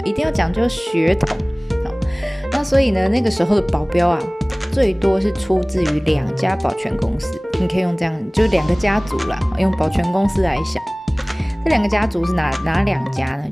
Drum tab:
CC |----------------|----------------|----------------|----------------|
HH |----------------|x--x----x-x---xx|x--x--x-x-x-x-x-|x--x----x-x---xx|
CP |------------x---|--------x-------|-----------xx---|--------x-------|
SD |----------------|-------------r--|-----------r----|-------------r--|
BD |---o------o--o--|o--o------o-----|---o------o--o--|o--o------o-----|

CC |----------------|x---------------|----------------|----------------|
HH |x--x--x---------|x--x----x-x---xx|x--x--x-x-x-x-x-|x--x----x-x---xx|
CP |----------------|--------x-------|-----------xx---|--------x-------|
SD |--------o-------|-------------r--|-----------r----|-------------r--|
BD |---o----o-------|o--o------o-----|---o------o--o--|o--o------o-----|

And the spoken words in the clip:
一定要讲究血统啊。那所以呢，那个时候的保镖啊，最多是出自于两家保全公司。你可以用这样，就两个家族啦，用保全公司来想。这两个家族是哪哪两家呢？